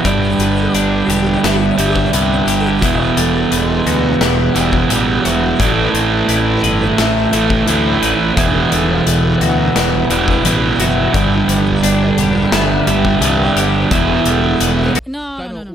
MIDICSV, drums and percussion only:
0, 0, Header, 1, 2, 480
1, 0, Start_track
1, 0, Key_signature, 1, "minor"
1, 0, Tempo, 693642
1, 32, Time_signature, 4, 2, 24, 8
1, 10373, End_track
2, 0, Start_track
2, 0, Title_t, "Drums"
2, 34, Note_on_c, 9, 36, 86
2, 36, Note_on_c, 9, 42, 69
2, 104, Note_off_c, 9, 36, 0
2, 105, Note_off_c, 9, 42, 0
2, 276, Note_on_c, 9, 42, 53
2, 345, Note_off_c, 9, 42, 0
2, 516, Note_on_c, 9, 42, 64
2, 585, Note_off_c, 9, 42, 0
2, 759, Note_on_c, 9, 42, 57
2, 828, Note_off_c, 9, 42, 0
2, 998, Note_on_c, 9, 38, 93
2, 998, Note_on_c, 9, 42, 76
2, 1067, Note_off_c, 9, 38, 0
2, 1067, Note_off_c, 9, 42, 0
2, 1236, Note_on_c, 9, 42, 55
2, 1305, Note_off_c, 9, 42, 0
2, 1353, Note_on_c, 9, 36, 70
2, 1423, Note_off_c, 9, 36, 0
2, 1476, Note_on_c, 9, 42, 82
2, 1545, Note_off_c, 9, 42, 0
2, 1715, Note_on_c, 9, 42, 60
2, 1784, Note_off_c, 9, 42, 0
2, 1954, Note_on_c, 9, 36, 84
2, 1955, Note_on_c, 9, 42, 68
2, 2023, Note_off_c, 9, 36, 0
2, 2024, Note_off_c, 9, 42, 0
2, 2196, Note_on_c, 9, 42, 62
2, 2265, Note_off_c, 9, 42, 0
2, 2434, Note_on_c, 9, 42, 65
2, 2504, Note_off_c, 9, 42, 0
2, 2676, Note_on_c, 9, 42, 49
2, 2745, Note_off_c, 9, 42, 0
2, 2914, Note_on_c, 9, 38, 90
2, 2914, Note_on_c, 9, 42, 68
2, 2983, Note_off_c, 9, 38, 0
2, 2983, Note_off_c, 9, 42, 0
2, 3153, Note_on_c, 9, 42, 57
2, 3223, Note_off_c, 9, 42, 0
2, 3272, Note_on_c, 9, 36, 65
2, 3341, Note_off_c, 9, 36, 0
2, 3392, Note_on_c, 9, 42, 72
2, 3462, Note_off_c, 9, 42, 0
2, 3635, Note_on_c, 9, 42, 58
2, 3704, Note_off_c, 9, 42, 0
2, 3873, Note_on_c, 9, 36, 95
2, 3875, Note_on_c, 9, 42, 70
2, 3942, Note_off_c, 9, 36, 0
2, 3944, Note_off_c, 9, 42, 0
2, 4116, Note_on_c, 9, 42, 53
2, 4185, Note_off_c, 9, 42, 0
2, 4351, Note_on_c, 9, 42, 61
2, 4420, Note_off_c, 9, 42, 0
2, 4594, Note_on_c, 9, 42, 52
2, 4663, Note_off_c, 9, 42, 0
2, 4833, Note_on_c, 9, 38, 94
2, 4833, Note_on_c, 9, 42, 68
2, 4902, Note_off_c, 9, 38, 0
2, 4902, Note_off_c, 9, 42, 0
2, 5072, Note_on_c, 9, 42, 56
2, 5141, Note_off_c, 9, 42, 0
2, 5192, Note_on_c, 9, 36, 70
2, 5261, Note_off_c, 9, 36, 0
2, 5311, Note_on_c, 9, 42, 80
2, 5381, Note_off_c, 9, 42, 0
2, 5554, Note_on_c, 9, 42, 57
2, 5624, Note_off_c, 9, 42, 0
2, 5793, Note_on_c, 9, 36, 99
2, 5794, Note_on_c, 9, 42, 80
2, 5862, Note_off_c, 9, 36, 0
2, 5863, Note_off_c, 9, 42, 0
2, 6034, Note_on_c, 9, 42, 58
2, 6103, Note_off_c, 9, 42, 0
2, 6275, Note_on_c, 9, 42, 67
2, 6344, Note_off_c, 9, 42, 0
2, 6513, Note_on_c, 9, 42, 50
2, 6582, Note_off_c, 9, 42, 0
2, 6753, Note_on_c, 9, 38, 86
2, 6753, Note_on_c, 9, 42, 75
2, 6822, Note_off_c, 9, 38, 0
2, 6822, Note_off_c, 9, 42, 0
2, 6993, Note_on_c, 9, 42, 48
2, 7062, Note_off_c, 9, 42, 0
2, 7113, Note_on_c, 9, 36, 62
2, 7182, Note_off_c, 9, 36, 0
2, 7231, Note_on_c, 9, 42, 83
2, 7300, Note_off_c, 9, 42, 0
2, 7471, Note_on_c, 9, 42, 59
2, 7540, Note_off_c, 9, 42, 0
2, 7711, Note_on_c, 9, 36, 99
2, 7711, Note_on_c, 9, 42, 66
2, 7780, Note_off_c, 9, 42, 0
2, 7781, Note_off_c, 9, 36, 0
2, 7951, Note_on_c, 9, 42, 54
2, 8020, Note_off_c, 9, 42, 0
2, 8190, Note_on_c, 9, 42, 69
2, 8259, Note_off_c, 9, 42, 0
2, 8428, Note_on_c, 9, 42, 51
2, 8497, Note_off_c, 9, 42, 0
2, 8666, Note_on_c, 9, 38, 97
2, 8666, Note_on_c, 9, 42, 76
2, 8736, Note_off_c, 9, 38, 0
2, 8736, Note_off_c, 9, 42, 0
2, 8908, Note_on_c, 9, 42, 49
2, 8977, Note_off_c, 9, 42, 0
2, 9029, Note_on_c, 9, 36, 67
2, 9098, Note_off_c, 9, 36, 0
2, 9147, Note_on_c, 9, 42, 84
2, 9216, Note_off_c, 9, 42, 0
2, 9388, Note_on_c, 9, 42, 70
2, 9458, Note_off_c, 9, 42, 0
2, 9627, Note_on_c, 9, 36, 96
2, 9627, Note_on_c, 9, 42, 77
2, 9696, Note_off_c, 9, 42, 0
2, 9697, Note_off_c, 9, 36, 0
2, 9865, Note_on_c, 9, 42, 56
2, 9934, Note_off_c, 9, 42, 0
2, 10107, Note_on_c, 9, 42, 79
2, 10176, Note_off_c, 9, 42, 0
2, 10347, Note_on_c, 9, 42, 54
2, 10373, Note_off_c, 9, 42, 0
2, 10373, End_track
0, 0, End_of_file